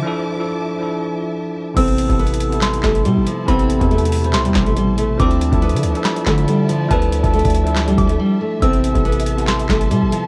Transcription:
Already playing: tine electric piano F3 D4 E4 A4, string section F3 E5 A5 D6
0.03 tine electric piano F3 D4 E4
0.07 tine electric piano A4
0.36 tine electric piano F3 D4 E4
0.40 tine electric piano A4
0.79 tine electric piano F3 D4 E4
0.83 tine electric piano A4
1.74 808-style bass A1, tine electric piano C3 B3 E4, nylon-string guitar C4, string section E4 A4 A5, synth bell E6, kick, closed hi-hat, crash
1.79 tine electric piano A4
1.88 closed hi-hat
1.98 closed hi-hat
2.07 808-style bass A1, tine electric piano C3 B3 E4, kick, closed hi-hat
2.11 tine electric piano A4
2.19 nylon-string guitar B3, closed hi-hat
2.27 closed hi-hat
2.34 closed hi-hat
2.40 closed hi-hat
2.50 tine electric piano C3 B3 E4, closed hi-hat
2.54 tine electric piano A4
2.61 synth bell C6, snare, clap, closed hi-hat
2.74 closed hi-hat
2.83 808-style bass A1, nylon-string guitar A3, kick, snare, clap, closed hi-hat
2.95 closed hi-hat
3.05 808-style bass C3, nylon-string guitar G3, closed hi-hat
3.17 808-style bass A1
3.26 nylon-string guitar F3, closed hi-hat
3.46 808-style bass A1, tine electric piano C3 B3 E4, nylon-string guitar C4, synth bell B5, kick, closed hi-hat
3.50 tine electric piano A4
3.59 closed hi-hat
3.70 closed hi-hat
3.78 808-style bass E2, tine electric piano C3 B3 E4, kick, closed hi-hat
3.83 tine electric piano A4
3.91 nylon-string guitar A3, closed hi-hat
3.98 closed hi-hat
4.05 closed hi-hat
4.12 open hi-hat
4.21 tine electric piano B2 C3 E4, closed hi-hat
4.26 tine electric piano C5
4.33 808-style bass C2, synth bell C6, snare, clap, closed hi-hat
4.45 808-style bass E2, nylon-string guitar G3, closed hi-hat
4.54 808-style bass A1, kick, snare, clap, closed hi-hat
4.66 nylon-string guitar A3, closed hi-hat
4.77 nylon-string guitar G3, closed hi-hat
4.98 nylon-string guitar A3, closed hi-hat
5.17 808-style bass D2, tine electric piano F3 D4 E4, string section F3 D5 E5, nylon-string guitar C4, synth bell D6, kick, closed hi-hat
5.22 tine electric piano A4
5.31 closed hi-hat
5.41 closed hi-hat
5.50 808-style bass D2, tine electric piano F3 D4 E4, kick, closed hi-hat
5.54 tine electric piano A4
5.62 nylon-string guitar B3, closed hi-hat
5.70 closed hi-hat
5.74 808-style bass D3, closed hi-hat
5.83 808-style bass D2, closed hi-hat
5.93 tine electric piano F3 D4 E4, closed hi-hat
5.97 tine electric piano A4
6.04 synth bell B5, snare, clap, closed hi-hat
6.16 closed hi-hat
6.26 808-style bass D3, nylon-string guitar A3, kick, snare, clap, closed hi-hat
6.38 closed hi-hat
6.48 nylon-string guitar G3, closed hi-hat
6.69 nylon-string guitar F3, closed hi-hat
6.89 808-style bass D2, tine electric piano F3 D4 E4, nylon-string guitar B3, synth bell A5, kick, closed hi-hat
6.93 tine electric piano A4
7.02 closed hi-hat
7.13 closed hi-hat
7.22 808-style bass D2, tine electric piano F3 D4 E4, kick, closed hi-hat
7.26 tine electric piano A4
7.34 nylon-string guitar A3, closed hi-hat
7.39 closed hi-hat
7.45 808-style bass D2, kick, closed hi-hat
7.50 closed hi-hat
7.55 closed hi-hat
7.64 tine electric piano F3 D4 E4, closed hi-hat
7.68 tine electric piano A4
7.76 snare, clap, closed hi-hat
7.88 nylon-string guitar G3, closed hi-hat
7.98 808-style bass D2, synth bell D6, kick, closed hi-hat
8.09 nylon-string guitar A3, closed hi-hat
8.20 nylon-string guitar G3
8.41 nylon-string guitar A3
8.60 808-style bass A1, tine electric piano C3 B3 E4, nylon-string guitar C4, string section A4 A5, synth bell E6, kick, closed hi-hat
8.64 tine electric piano A4
8.73 closed hi-hat
8.84 closed hi-hat
8.93 808-style bass A1, tine electric piano C3 B3 E4, kick, closed hi-hat
8.97 tine electric piano A4
9.05 nylon-string guitar B3, closed hi-hat
9.12 closed hi-hat
9.20 closed hi-hat
9.26 closed hi-hat
9.36 tine electric piano C3 B3 E4, closed hi-hat
9.40 tine electric piano A4
9.47 synth bell C6, snare, clap, closed hi-hat
9.59 closed hi-hat
9.69 808-style bass A1, nylon-string guitar A3, kick, snare, clap, closed hi-hat
9.81 closed hi-hat
9.91 808-style bass C3, nylon-string guitar G3, closed hi-hat
10.02 808-style bass A1
10.12 nylon-string guitar F3, closed hi-hat

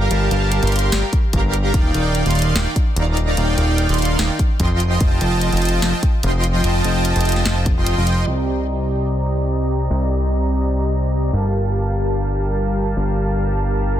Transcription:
0.11 analog synth bass G1, supersaw synth G3 G4 A#4 F5 A5, closed hi-hat
0.31 analog synth bass G1, supersaw synth G3 G4 A#4 F5 A5, closed hi-hat
0.52 closed hi-hat
0.63 analog synth bass G1, supersaw synth G3 G4 A#4 F5 C6, closed hi-hat
0.67 closed hi-hat
0.72 closed hi-hat
0.76 closed hi-hat
0.79 closed hi-hat
0.92 analog synth bass G1, supersaw synth G3 G4 A#4 F5 G5, snare, closed hi-hat
1.13 kick, closed hi-hat
1.33 analog synth bass G1, supersaw synth G3 G4 A#4 F5 A#5, kick, closed hi-hat
1.54 closed hi-hat
1.74 supersaw synth D#3 D#4 D5 F5 G5, kick, closed hi-hat
1.94 analog synth bass D#1, supersaw synth D#3 D#4 D5 F5 G5, closed hi-hat
2.15 closed hi-hat
2.26 analog synth bass D#1, supersaw synth D#3 D#4 D5 F5 C6, closed hi-hat
2.31 closed hi-hat
2.35 closed hi-hat
2.39 closed hi-hat
2.42 closed hi-hat
2.56 analog synth bass D#1, supersaw synth D#3 D#4 D5 F5 G5, snare, closed hi-hat
2.76 kick, closed hi-hat
2.96 analog synth bass D#1, supersaw synth D#3 D#4 D5 F5 A#5, closed hi-hat
3.17 closed hi-hat
3.37 analog synth bass D#1, supersaw synth D#3 D#4 D5 F5 G5, closed hi-hat
3.58 analog synth bass D#1, supersaw synth D#3 D#4 D5 F5 G5, closed hi-hat
3.78 closed hi-hat
3.89 analog synth bass D#1, supersaw synth D#3 D#4 D5 F5 C6, closed hi-hat
3.94 closed hi-hat
3.99 closed hi-hat
4.02 closed hi-hat
4.05 closed hi-hat
4.19 analog synth bass D#1, supersaw synth D#3 D#4 D5 F5 G5, snare, closed hi-hat
4.39 kick, closed hi-hat
4.60 analog synth bass F1, supersaw synth F3 F4 D#5 G5 C6, kick, closed hi-hat
4.80 closed hi-hat
5.01 supersaw synth F3 F4 D#5 G5 A5, kick, closed hi-hat
5.21 analog synth bass F1, supersaw synth F3 F4 D#5 G5 A5, closed hi-hat
5.41 closed hi-hat
5.53 analog synth bass F1, supersaw synth F3 F4 D#5 G5 A5, closed hi-hat
5.57 closed hi-hat
5.62 closed hi-hat
5.65 closed hi-hat
5.69 closed hi-hat
5.82 analog synth bass F1, supersaw synth F3 F4 D#5 G5 A5, snare, closed hi-hat
6.03 kick, closed hi-hat
6.23 analog synth bass F1, supersaw synth F3 F4 D#5 G5 C6, closed hi-hat
6.44 closed hi-hat
6.64 analog synth bass F1, supersaw synth F3 F4 D#5 G5 A5, closed hi-hat
6.84 analog synth bass F1, supersaw synth F3 F4 D#5 G5 A5, closed hi-hat
7.05 closed hi-hat
7.16 analog synth bass F1, supersaw synth F3 F4 D#5 G5 A5, closed hi-hat
7.21 closed hi-hat
7.25 closed hi-hat
7.29 closed hi-hat
7.32 closed hi-hat
7.36 snare
7.46 analog synth bass F1, supersaw synth F3 F4 D#5 G5 A5, snare, closed hi-hat
7.66 kick, closed hi-hat
7.77 analog synth bass F1, supersaw synth F3 F4 D#5 G5 C6
7.87 closed hi-hat
7.97 analog synth bass F1, supersaw synth F3 F4 D#5 G5 C6
8.07 closed hi-hat
8.27 analog synth bass C2, supersaw synth C4 G4 D5 D#5 A#5
9.90 analog synth bass C2
11.33 analog synth bass G1, supersaw synth G3 G4 A#4 F5 A5
12.97 analog synth bass G1

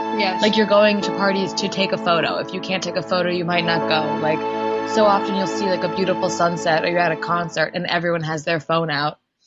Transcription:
Already playing: double bass section A1, cello section A2, grand piano A2 A3 E4, viola section A3 C#4, french horn section A3, violin section A4 A5, flute A5
0.43 viola section A3 C#4, grand piano A3
1.00 double bass section A1, cello section A2, trombone section E3 C#4, grand piano E3, trumpet section A4
1.59 viola section A3 C#4, grand piano A3
2.20 double bass section A1, cello section A2, grand piano E4
2.86 viola section A3 C#4, grand piano A3
3.53 double bass section A1, timpani A2, cello section A2, grand piano A2, trombone section E3 C#4, french horn section A3, viola section C#4 E4, trumpet section A4, violin section A4 A5, flute A5
3.61 grand piano A3
3.68 grand piano C#4
3.75 grand piano E4
3.82 grand piano C#5

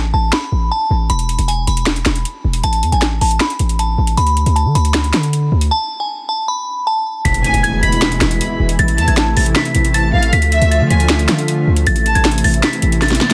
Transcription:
Already playing: 808-style bass A1
0.14 808-style bass A1, synth bell A5
0.33 synth bell B5, finger snap, snare
0.52 808-style bass A1
0.71 synth bell A5
0.91 808-style bass A1
1.10 808-style bass E1, synth bell B5, closed hi-hat
1.19 closed hi-hat
1.29 closed hi-hat
1.39 808-style bass E1, closed hi-hat
1.48 synth bell G#5, closed hi-hat
1.67 808-style bass E1, synth bell B5, closed hi-hat
1.77 closed hi-hat
1.86 finger snap, snare, closed hi-hat
1.96 closed hi-hat
2.05 808-style bass E1, finger snap, snare, closed hi-hat
2.15 closed hi-hat
2.25 closed hi-hat
2.44 808-style bass E1
2.53 closed hi-hat
2.64 808-style bass A1, synth bell A5, closed hi-hat
2.73 closed hi-hat
2.83 808-style bass E2, closed hi-hat
2.92 808-style bass A1, synth bell G#5, closed hi-hat
3.02 finger snap, snare, closed hi-hat
3.21 808-style bass A1, synth bell A5, open hi-hat
3.31 closed hi-hat
3.40 synth bell B5, finger snap, snare, closed hi-hat
3.50 closed hi-hat
3.59 808-style bass A1, closed hi-hat
3.69 closed hi-hat
3.79 synth bell A5, closed hi-hat
3.98 808-style bass A1
4.07 closed hi-hat
4.17 808-style bass D2, synth bell B5, closed hi-hat
4.27 closed hi-hat
4.37 closed hi-hat
4.46 808-style bass D2, closed hi-hat
4.56 synth bell A5, closed hi-hat
4.65 808-style bass D3
4.75 808-style bass D2, synth bell B5, closed hi-hat
4.85 closed hi-hat
4.94 finger snap, snare, closed hi-hat
5.04 closed hi-hat
5.13 808-style bass D3, finger snap, snare, closed hi-hat
5.23 closed hi-hat
5.33 closed hi-hat
5.52 808-style bass D2
5.61 closed hi-hat
5.71 synth bell A5
6.00 synth bell G#5
6.29 synth bell A5
6.48 synth bell B5
6.87 synth bell A5
7.25 808-style bass E1, analog synth pad B2 E3 G#3 E4, synth bell B6, closed hi-hat, impact
7.34 closed hi-hat
7.44 violin section G#5, closed hi-hat
7.54 808-style bass E1, closed hi-hat
7.63 synth bell G#6, closed hi-hat
7.83 808-style bass E1, violin section B5, synth bell B6, closed hi-hat
7.92 closed hi-hat
8.02 finger snap, snare, closed hi-hat
8.12 closed hi-hat
8.21 808-style bass E1, finger snap, snare, closed hi-hat
8.31 closed hi-hat
8.41 closed hi-hat
8.60 808-style bass E1
8.69 closed hi-hat
8.79 808-style bass A1, analog synth pad C3 A3, synth bell A6, closed hi-hat
8.88 closed hi-hat
8.98 808-style bass E2, violin section A5, closed hi-hat
9.08 808-style bass A1, synth bell G#6, closed hi-hat
9.17 finger snap, snare, closed hi-hat
9.37 808-style bass A1, synth bell A6, open hi-hat
9.46 closed hi-hat
9.55 synth bell B6, finger snap, snare, closed hi-hat
9.65 closed hi-hat
9.75 808-style bass A1, closed hi-hat
9.85 closed hi-hat
9.94 violin section A5, synth bell A6, closed hi-hat
10.14 808-style bass A1, violin section F5
10.23 closed hi-hat
10.33 808-style bass D2, analog synth pad D3 F3 F4, synth bell B6, closed hi-hat
10.42 closed hi-hat
10.52 violin section E5, closed hi-hat
10.62 808-style bass D2, closed hi-hat
10.71 synth bell A6, closed hi-hat
10.81 808-style bass D3
10.90 808-style bass D2, violin section G#5, synth bell B6, closed hi-hat
11.00 closed hi-hat
11.09 finger snap, snare, closed hi-hat
11.19 closed hi-hat
11.28 808-style bass D3, finger snap, snare, closed hi-hat
11.38 closed hi-hat
11.48 closed hi-hat
11.67 808-style bass D2
11.76 closed hi-hat
11.86 808-style bass A1, analog synth pad C3 E3 E4, synth bell A6, closed hi-hat
11.96 closed hi-hat
12.06 violin section A5, closed hi-hat
12.15 808-style bass A1, synth bell G#6, closed hi-hat
12.25 finger snap, snare, closed hi-hat
12.31 closed hi-hat
12.38 closed hi-hat
12.44 808-style bass A1, synth bell A6, open hi-hat
12.54 closed hi-hat
12.63 synth bell B6, finger snap, snare, closed hi-hat
12.73 closed hi-hat
12.82 808-style bass A1, closed hi-hat
12.92 closed hi-hat
13.02 synth bell A6, snare, closed hi-hat
13.08 snare, closed hi-hat
13.15 closed hi-hat
13.21 snare

